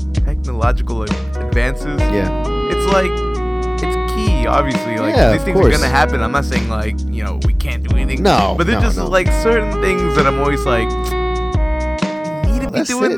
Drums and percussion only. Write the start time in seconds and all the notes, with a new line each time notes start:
0.00 shaker
0.15 kick, closed hi-hat, shaker
0.44 shaker
0.61 kick, shaker
0.89 shaker
1.07 snare, closed hi-hat, shaker
1.33 shaker
1.52 kick, shaker
1.98 kick, closed hi-hat, shaker
2.25 shaker
2.44 shaker
2.71 shaker
2.88 snare, closed hi-hat, shaker
3.17 shaker
3.35 shaker
3.62 shaker
3.78 closed hi-hat, shaker
4.08 shaker
4.25 kick, shaker
4.53 shaker
4.71 snare, closed hi-hat, shaker
4.97 shaker
5.16 kick, shaker
5.62 kick, closed hi-hat, shaker
5.89 shaker
6.08 shaker
6.36 shaker
6.52 snare, closed hi-hat, shaker
6.82 shaker
6.98 shaker
7.27 shaker
7.42 kick, closed hi-hat, shaker
7.71 shaker
7.88 kick, shaker
8.16 shaker
8.34 snare, closed hi-hat, shaker
8.61 shaker
8.80 kick, shaker
9.06 shaker
9.26 kick, closed hi-hat, shaker
9.52 shaker
9.71 shaker
9.98 shaker
10.15 snare, closed hi-hat, shaker
10.45 shaker
10.62 shaker
10.90 shaker
11.06 closed hi-hat, shaker
11.35 shaker
11.52 kick, shaker
11.80 shaker
11.98 snare, closed hi-hat, shaker
12.25 shaker
12.44 kick, shaker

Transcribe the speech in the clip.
technological advances. yeah It's like it's key, obviously. Like Yeah, these things course. are gonna happen. I'm not saying like, you know, we can't do anything. no But there's no, just no. like certain things that I'm always like, do we need to Oh, be doing it.